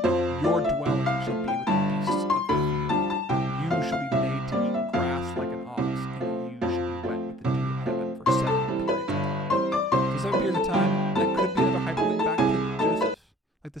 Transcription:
X:1
M:2/4
L:1/16
Q:1/4=73
K:F
V:1 name="Honky-tonk piano"
c2 d e2 f2 g | a2 =b c' b2 a a | g2 f f e2 d e | f8- |
f4 z4 | [K:C] [cc'] [Aa]2 [Bb]3 [cc'] [dd'] | [cc']2 [Bb] [Aa] [Gg]2 [Aa] [Bb] | [Aa]2 [_A_a] [=A=a] [_A_a]2 [=A=a] [Bb] |]
V:2 name="Honky-tonk piano" clef=bass
[F,,F,]2 [F,A,F]2 [C,,C,]2 [F,A,F]2 | [G,,,G,,]2 [F,G,D]2 [D,,D,]2 [F,G,D]2 | [C,,C,]2 [F,A,C]2 [C,,C,]2 [G,B,C]2 | [F,,F,]2 [F,A,C]2 [C,,C,]2 [F,A,C]2 |
[F,,F,]2 [F,A,C]2 [C,,C,]2 [F,A,C]2 | [K:C] [C,,C,]2 [E,G,C]2 [G,,,G,,]2 [E,G,C]2 | [C,,C,]2 [E,G,C]2 [G,,,G,,]2 [E,G,C]2 | [C,,C,]2 [_G,A,_E]2 [C,,C,]2 [G,A,E]2 |]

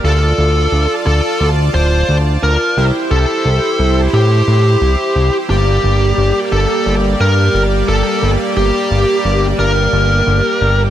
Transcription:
X:1
M:4/4
L:1/8
Q:1/4=88
K:Gdor
V:1 name="Lead electric guitar"
A3 A z c z B | z A3 G4 | G3 A z B z A | z G3 B4 |]
V:2 name="Supersaw synth"
[Fda]8 | [EGc]8 | [G,B,d]8- | [G,B,d]8 |]
V:3 name="Analog synth bass" clef=bass
D,, D,, D,, D,, D,, D,,, D,, D,, | C,, C,, C,, C,, A,, A,, C,, C,, | G,,, G,,, G,,, G,,, G,,, G,, G,,, G,,, | G,,, G,,, G,,, G,,, G,,, G,,, G,,, G,,, |]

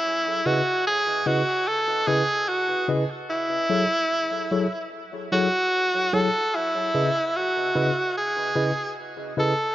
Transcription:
X:1
M:4/4
L:1/8
Q:"Swing 16ths" 1/4=74
K:C#m
V:1 name="Tine electric piano"
z [C,EGBd] z [C,EGBd] z [C,EGBd] z [C,EGBd] | z [F,EGAc] z [F,EGAc] z [F,EGAc] z [F,EGAc] | z [C,EGBd] z [C,EGBd] z [C,EGBd] z [C,EGBd] |]
V:2 name="Tenor saxophone"
E F G F A G F z | E4 z F2 A | E2 F2 G2 z A |]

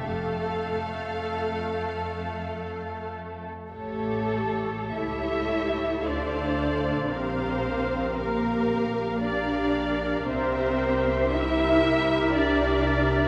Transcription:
X:1
M:3/4
L:1/8
Q:1/4=56
K:F
V:1 name="Violin section"
f4- f z | ^c2 c2 f2 | f2 f2 f2 | e2 e4 |]
V:2 name="Violin section"
[A,A]6 | A2 e2 d2 | c2 B2 d2 | c2 e2 d2 |]
V:3 name="Viola section"
A4- A z | [GA]2 [GA]2 [Ac]2 | [GB]2 [GB]2 [GB]2 | [GB]2 [GB]4 |]
V:4 name="Cello section"
F,,6 | A,2 E2 D2 | C2 B,2 D2 | C2 E2 D2 |]
V:5 name="Double bass section" clef=bass
F,,,2 z4 | A,,,2 ^C,,2 D,,2 | B,,,6 | C,,6 |]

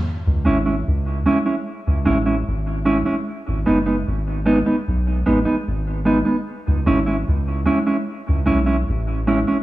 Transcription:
X:1
M:4/4
L:1/16
Q:1/4=75
K:C#m
V:1 name="Clean electric guitar"
z2 [G,CE] [G,CE] z2 [G,CE] [G,CE] z2 [G,CE] [G,CE] z2 [G,CE] [G,CE] | z2 [G,B,D] [G,B,D] z2 [G,B,D] [G,B,D] z2 [G,B,D] [G,B,D] z2 [G,B,D] [G,B,D] | z2 [G,CE] [G,CE] z2 [G,CE] [G,CE] z2 [G,CE] [G,CE] z2 [G,CE] [G,CE] |]
V:2 name="Sub bass" clef=bass
z C,, G,,,2 C,,2 z3 C,, A,,,2 G,,,3 z | z G,,, F,,,2 G,,,3 z B,,,2 A,,, z G,,,3 z | z C,, G,,,2 C,,2 z3 C,, B,,,2 A,,,3 z |]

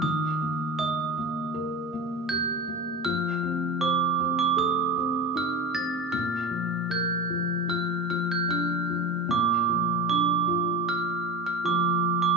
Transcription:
X:1
M:4/4
L:1/16
Q:1/4=78
K:Bb
V:1 name="Glockenspiel"
e'4 e'8 g'4 | f'4 d'3 d' e'4 f'2 a'2 | f'4 g'4 f'2 f' g' f'4 | d'4 d'4 f'3 f' d'3 d' |]
V:2 name="Felt piano"
E,2 B,2 e2 B,2 B2 B,2 G2 B,2 | F,2 C2 c2 C2 A2 C2 E2 C2 | B,,2 F,2 B2 F,2 F2 F,2 D2 F,2 | B,,2 F,2 D2 F6 F,4 |]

